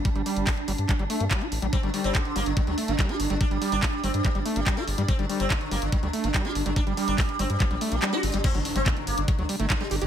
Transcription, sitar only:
X:1
M:4/4
L:1/16
Q:1/4=143
K:Gm
V:1 name="Sitar" clef=bass
z16 | C D, D, C D, D, B, D, D, D, z D, D, G, D, D, | D G, G, D G, G, C G, G, G, z G, z A, G, G, | C D, D, C D, D, B, D, D, D, z D, D, G, D, D, |
D G, G, D G, G, C G, G, G, z G, G, ^F G, G, | C D, D, C D, D, B, D, D, D, z D, D, G, D, D, |]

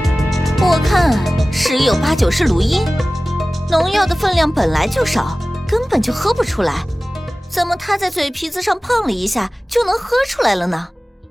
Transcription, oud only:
X:1
M:4/4
L:1/16
Q:1/4=112
K:Fmix
V:1 name="Oud"
F z3 C E F z F e e z c A E z | F z3 C E F z F e4 E c z | F z3 C E F z F e4 E c z | F z3 C E F z F e4 E c z |
F z3 C E F z F e4 E c z |]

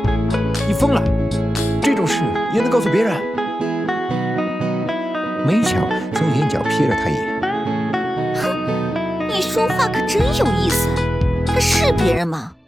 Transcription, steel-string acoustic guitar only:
X:1
M:4/4
L:1/16
Q:1/4=118
K:E
V:1 name="Steel-string acoustic guitar"
[A,CEG]2 [A,CEG] [CEG]3 [A,CEG]3 [CEG] [A,CEG]2 [A,CEG]2 [A,CEG] [CEG] | [E,G,B,EG]2 [G,B,EG] [B,EG] [E,G,B,EG]2 [G,B,EG]3 [B,EG] [G,B,EG] [B,EG] [E,G,B,EG]2 [G,B,EG] [B,EG] | [B,,D,F,B,DB]2 [F,B,DB] [F,B,DB] [B,,D,F,B,DB]2 [F,B,DB]3 [F,B,DB] [F,B,DB] [F,B,DB] [B,,D,F,B,DB]2 [F,B,DB] [F,B,DB] | [A,,E,A,CEA]2 [A,CEA] [A,CEA] [A,,E,A,CEA]2 [A,CEA]3 [A,CEA] [A,CEA] [A,CEA] [A,,E,A,CEA]2 [A,CEA] [A,CEA] |
[B,,D,F,B,DA]2 [F,B,DA] [F,B,DA] [B,,D,F,B,DA]2 [F,B,DA]3 [F,B,DA] [F,B,DA] [F,B,DA] [B,,D,F,B,DA]2 [F,B,DA] [F,B,DA] | [E,G,B,EG]2 [G,B,EG] [B,EG] [E,G,B,EG]2 [G,B,EG]3 [B,EG] [G,B,EG] [B,EG] [E,G,B,EG]2 [G,B,EG] [B,EG] |]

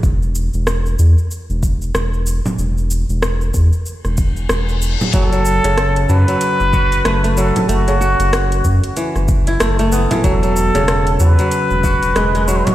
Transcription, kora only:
X:1
M:4/4
L:1/16
Q:"Swing 16ths" 1/4=94
K:F#m
V:1 name="Kora" clef=bass
z16 | z16 | F, F,2 C,3 F, F, z2 F z A, A, F, z | A, C, F z4 z E, z2 E A, A, B, E, |
F, F,2 C,3 F, F, z2 F z G, G, F, z |]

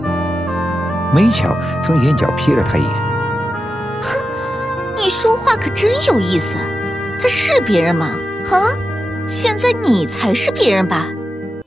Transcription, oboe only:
X:1
M:12/8
L:1/8
Q:3/8=40
K:Eb
V:1 name="Oboe"
d c d e2 c B2 A c2 B | G8- G3 z |]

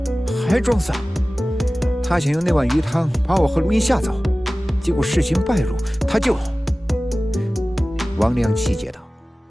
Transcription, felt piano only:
X:1
M:4/4
L:1/8
Q:1/4=136
K:Bm
V:1 name="Felt piano"
[B,B] [A,A] [G,G] [F,F] [G,G]2 [A,A] [B,B] | [B,B]2 z [Dd]4 [Cc] | [B,B] [A,A] [G,G] [F,F] [G,G]2 [A,A] [B,B] | [A,A]2 z [Cc]4 [B,B] |
[A,A] [G,G] [F,F] [E,E] [G,G]2 [A,A] [B,B] |]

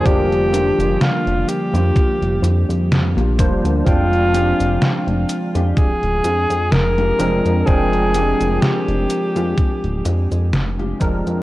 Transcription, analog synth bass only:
X:1
M:4/4
L:1/16
Q:"Swing 16ths" 1/4=63
K:Fdor
V:1 name="Analog synth bass" clef=bass
F,,,3 F,,, z F,,, z F,, z F,,, F,, F,,2 B,,, F,,, D,, | F,,,3 F,,, z F,,, z F,, D,,, D,,, F,, F,, F,,,2 F,,, F,, | F,,,3 F,,, z F,,, z F,, z D,,, F,, F,, F,,,2 F,,, F,, |]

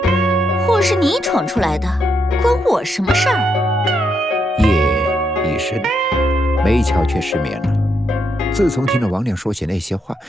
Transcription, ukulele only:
X:1
M:4/4
L:1/8
Q:"Swing" 1/4=79
K:Db
V:1 name="Ukulele"
[FGBd] [FGd] [FGBd] [FGd]2 [FGd] [FGBd]2 | [EGAd] [EGd] [EGAd] [EGd]2 [EGd] [EGA]2 | [DFAc] [DFc] [DFAc] [DFc]2 [DFc] [DFA]2 |]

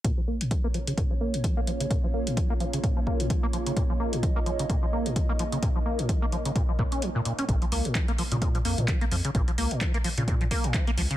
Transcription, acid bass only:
X:1
M:4/4
L:1/16
Q:"Swing 16ths" 1/4=129
K:Bbm
V:1 name="Acid bass" clef=bass
B,, F, B, B,, F, B, F, D, B,, F, B, B,, F, B, F, D, | B,, F, B, B,, F, B, F, D, B,, F, B, B,, F, B, F, D, | B,, F, B, B,, F, B, F, D, B,, F, B, B,, F, B, F, D, | B,, F, B, B,, F, B, F, D, B,, F, B,, D F, B,, B,, D |
B,, F, B, B,, F, B, F, D, B,, F, B, B,, F, B, F, D, | B,, F, B, B,, F, B, F, D, B,, F, B, B,, F, B, F, D, |]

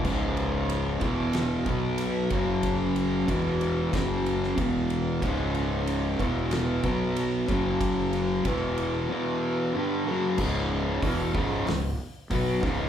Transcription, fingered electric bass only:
X:1
M:4/4
L:1/8
Q:1/4=93
K:E
V:1 name="Fingered electric bass" clef=bass
C,,,3 E,,,2 B,,,2 F,,,- | F,,,2 E,,,2 F,,,2 E,,,2 | C,,,3 E,,,2 B,,,2 F,,,- | F,,,2 E,,,2 z4 |
[K:C#m] C,,,2 E,,, C,,, C,,, z B,,, C,,, |]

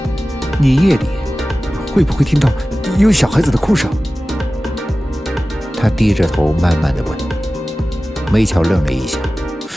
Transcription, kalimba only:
X:1
M:4/4
L:1/16
Q:"Swing 16ths" 1/4=124
K:Cm
V:1 name="Kalimba"
G C z4 C B, c z G z G C z2 | z2 C B, c z G z G C E z3 C E | z2 C B, c z G z G C z4 C B, | c z G z G C z4 C B, c z G z |
G C z4 C B, c z G z G C z2 |]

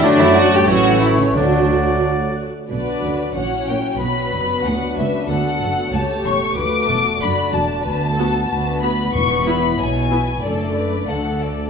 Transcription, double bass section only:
X:1
M:2/4
L:1/8
Q:1/4=92
K:D
V:1 name="Double bass section" clef=bass
F,,2 A,,,2 | D,,3 z | [K:Bm] B,,, D,, ^A,,, ^A,, | B,,, F,,, D,, C,, |
D,, F,,, C,, E,,, | D,, E,,, F,,, E,,, | [K:Bdor] D,,2 D,,2 | E,,,2 B,,,2 |
F,,,2 D,,2 |]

